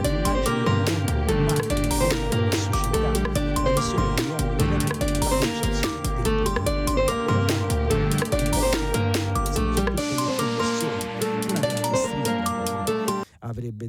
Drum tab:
HH |x-----x-----x-----------x-----x-----x-----x-x-x-|x-x-x-o-----------x-----x-----x--x--x-----x-----|x-----x-----x-----------x-----x-----x-----x-x-x-|x-x-x-o-----------x-----x-----x-----x-----x-----|
SD |------------------------o--------------------r--|------------o-----------o--------------------r--|------------------------o--------------------r--|------------o-----------o--------------------r--|

HH |x-----x-----x-----------x-----x-----x-----x-x-x-|x-x-x-o-----------x-----x-----x--x--x-----x-----|x-----x-----x-----------x-----x-----x-----x-x-x-|x-x-x-x-----------x-----x-----x-----x-----x-----|
SD |------------------------o--------------------r--|------------o-----------o--------------------r--|------------------------------------------------|------------------------------------------------|